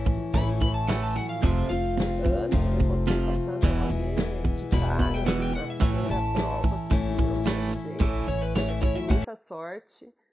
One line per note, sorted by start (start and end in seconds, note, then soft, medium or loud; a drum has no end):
0.00 0.14 A1 medium
0.00 0.34 E3 medium
0.00 0.34 A3 medium
0.00 0.34 C#4 medium
0.00 0.36 E4 medium
0.05 0.31 A2 medium
0.05 0.31 E3 medium
0.05 kick medium
0.05 shaker medium
0.33 1.17 A1 medium
0.33 0.59 A2 medium
0.33 0.89 A2 medium
0.33 0.59 E3 medium
0.33 0.87 E3 medium
0.33 0.88 A3 medium
0.33 0.89 C#4 medium
0.33 0.47 B5 loud
0.33 kick medium
0.33 open hi-hat medium
0.33 shaker medium
0.37 0.90 E4 medium
0.61 0.86 A2 medium
0.61 0.86 E3 medium
0.61 0.74 B5 medium
0.61 kick medium
0.74 0.88 A5 medium
0.74 shaker soft
0.87 1.14 A2 medium
0.87 1.16 E3 medium
0.87 1.15 E3 medium
0.87 1.17 A3 medium
0.87 1.15 A3 medium
0.87 1.15 C#4 medium
0.87 1.01 F#5 medium
0.87 snare loud
0.87 open hi-hat medium
0.87 shaker medium
0.92 1.14 E4 medium
1.03 1.16 A5 medium
1.15 1.40 A2 medium
1.15 1.41 E3 medium
1.15 1.42 A3 soft
1.15 1.43 C#4 soft
1.15 1.43 E4 soft
1.15 1.29 F#5 medium
1.15 shaker medium
1.29 1.43 F5 medium
1.41 1.65 F1 medium
1.41 1.70 F2 medium
1.41 1.69 F2 medium
1.41 1.70 C3 medium
1.41 1.69 C3 loud
1.41 1.70 F3 medium
1.41 1.69 F3 loud
1.41 1.71 A3 medium
1.41 1.70 C4 medium
1.41 1.68 F4 medium
1.41 1.69 E5 medium
1.41 kick loud
1.41 open hi-hat medium
1.41 shaker medium
1.69 2.33 F1 medium
1.69 1.96 F2 medium
1.69 1.96 C3 medium
1.69 1.97 A3 soft
1.69 1.98 C4 medium
1.69 1.98 F4 medium
1.69 2.76 F5 medium
1.69 shaker medium
1.73 1.96 F3 soft
1.85 shaker soft
1.97 2.22 F2 medium
1.97 2.22 C3 medium
1.97 2.51 F3 medium
1.97 2.51 A3 medium
1.97 2.52 C4 medium
1.97 2.52 F4 medium
1.97 snare loud
1.97 open hi-hat medium
1.97 shaker medium
2.25 2.50 F2 medium
2.25 2.50 C3 medium
2.25 kick medium
2.25 shaker medium
2.51 3.37 F1 medium
2.51 3.07 F2 medium
2.51 2.77 F2 medium
2.51 3.07 C3 medium
2.51 2.77 C3 medium
2.51 3.05 F3 medium
2.51 3.06 A3 medium
2.51 3.06 C4 medium
2.51 3.08 F4 medium
2.51 kick medium
2.51 open hi-hat medium
2.51 shaker medium
2.79 3.05 F2 medium
2.79 3.05 C3 medium
2.79 kick medium
2.79 shaker loud
2.94 shaker soft
3.06 3.33 F2 medium
3.06 3.33 C3 medium
3.06 3.61 F3 medium
3.06 3.34 F3 loud
3.06 3.62 A3 medium
3.06 3.62 C4 medium
3.06 3.63 F4 medium
3.06 open hi-hat soft
3.06 shaker medium
3.10 snare loud
3.34 3.60 F2 medium
3.34 3.60 C3 medium
3.34 shaker medium
3.61 3.84 E1 medium
3.61 3.89 E2 medium
3.61 3.88 E2 medium
3.61 3.90 B2 medium
3.61 3.89 B2 loud
3.61 3.90 E3 medium
3.61 3.89 E3 loud
3.61 3.89 G#3 medium
3.61 3.88 B3 medium
3.61 3.87 E4 medium
3.61 kick loud
3.61 open hi-hat medium
3.61 shaker medium
3.88 4.52 E1 medium
3.88 4.15 B2 medium
3.88 4.15 E3 medium
3.88 4.17 G#3 soft
3.88 4.17 B3 medium
3.88 4.16 E4 medium
3.88 shaker medium
4.03 shaker soft
4.16 4.42 E2 medium
4.16 4.42 B2 medium
4.16 4.72 E3 medium
4.16 4.72 G#3 medium
4.16 4.72 B3 medium
4.16 4.73 E4 medium
4.16 snare loud
4.16 open hi-hat soft
4.16 shaker medium
4.44 4.69 E2 medium
4.44 4.69 B2 medium
4.44 kick medium
4.44 shaker medium
4.58 shaker soft
4.71 5.56 E1 medium
4.71 5.26 E2 medium
4.71 4.97 E2 medium
4.71 5.27 B2 medium
4.71 4.97 B2 medium
4.71 5.24 E3 medium
4.71 5.25 G#3 medium
4.71 5.26 B3 medium
4.71 5.27 E4 medium
4.71 4.86 B5 loud
4.71 kick medium
4.71 open hi-hat medium
4.71 shaker medium
4.98 5.24 E2 medium
4.98 5.24 B2 medium
4.98 5.14 B5 medium
4.98 kick medium
4.98 shaker loud
5.13 5.26 G5 medium
5.13 snare soft
5.13 shaker soft
5.25 5.52 E2 medium
5.25 5.53 B2 medium
5.25 5.80 E3 medium
5.25 5.53 E3 loud
5.25 5.80 G#3 medium
5.25 5.81 B3 medium
5.25 5.82 E4 medium
5.25 5.40 F#5 medium
5.25 snare loud
5.25 open hi-hat medium
5.25 shaker medium
5.42 5.54 G5 medium
5.53 5.78 E2 medium
5.53 5.79 B2 medium
5.53 5.68 F#5 medium
5.53 shaker medium
5.68 5.82 E5 medium
5.68 shaker soft
5.80 6.03 A1 medium
5.80 6.08 A2 medium
5.80 6.07 A2 medium
5.80 6.09 E3 medium
5.80 6.07 E3 medium
5.80 6.08 A3 medium
5.80 6.07 A3 medium
5.80 6.08 C#4 medium
5.80 6.05 E4 medium
5.80 6.09 E5 medium
5.80 kick loud
5.80 open hi-hat medium
5.80 shaker medium
6.06 6.72 A1 medium
6.06 6.33 A2 medium
6.06 6.34 E3 medium
6.06 6.35 A3 soft
6.06 6.36 C#4 soft
6.06 6.35 E4 medium
6.06 shaker loud
6.11 7.16 A5 medium
6.22 shaker soft
6.35 6.61 A2 medium
6.35 6.63 E3 medium
6.35 6.61 E3 medium
6.35 6.64 A3 medium
6.35 6.63 C#4 medium
6.35 6.62 E4 medium
6.35 snare loud
6.35 open hi-hat medium
6.35 shaker medium
6.63 6.88 A2 medium
6.63 6.89 E3 medium
6.63 6.90 A3 soft
6.63 6.90 C#4 soft
6.63 6.91 E4 soft
6.63 kick medium
6.63 shaker medium
6.90 7.75 A1 medium
6.90 7.45 A2 medium
6.90 7.16 A2 medium
6.90 7.16 E3 medium
6.90 7.43 E3 medium
6.90 7.45 A3 medium
6.90 7.45 C#4 loud
6.90 7.46 E4 medium
6.90 kick medium
6.90 open hi-hat medium
6.90 shaker medium
7.18 7.43 A2 medium
7.18 7.43 E3 medium
7.18 kick medium
7.18 shaker loud
7.32 snare soft
7.32 shaker soft
7.44 7.72 A2 medium
7.44 7.72 E3 medium
7.44 7.72 E3 loud
7.44 7.73 A3 medium
7.44 7.72 A3 loud
7.44 7.72 C#4 medium
7.44 7.71 E4 medium
7.44 snare loud
7.44 open hi-hat medium
7.44 shaker medium
7.72 7.98 A2 medium
7.72 7.98 E3 medium
7.72 7.99 A3 soft
7.72 7.99 C#4 soft
7.72 7.99 E4 medium
7.72 shaker loud
7.86 shaker soft
7.99 8.22 A1 loud
7.99 8.27 A2 medium
7.99 8.26 A2 medium
7.99 8.27 E3 medium
7.99 8.28 A3 medium
7.99 8.27 A3 loud
7.99 8.27 C#4 medium
7.99 8.26 E4 loud
7.99 kick loud
7.99 open hi-hat medium
7.99 shaker medium
8.27 8.90 A1 medium
8.27 8.53 A2 medium
8.27 8.53 E3 medium
8.27 8.55 A3 soft
8.27 8.56 C#4 soft
8.27 8.55 E4 medium
8.27 8.41 C#5 loud
8.27 shaker loud
8.41 8.55 B4 medium
8.41 shaker soft
8.55 8.80 A2 medium
8.55 8.83 E3 medium
8.55 8.80 E3 medium
8.55 8.82 A3 medium
8.55 8.81 C#4 medium
8.55 8.80 E4 medium
8.55 8.69 C#5 medium
8.55 snare loud
8.55 open hi-hat medium
8.55 shaker medium
8.69 8.82 E5 loud
8.81 9.07 A2 medium
8.81 9.08 E3 medium
8.81 9.09 A3 soft
8.81 9.09 C#4 soft
8.81 9.09 E4 medium
8.81 8.95 C#5 loud
8.81 kick medium
8.81 shaker loud
8.95 9.09 E5 loud
9.08 9.24 A1 medium
9.08 9.24 A2 medium
9.08 9.24 E3 medium
9.08 9.24 A3 medium
9.08 9.24 C#4 medium
9.08 9.24 E4 medium
9.08 9.23 F#5 medium
9.08 kick medium
9.08 open hi-hat medium
9.08 shaker medium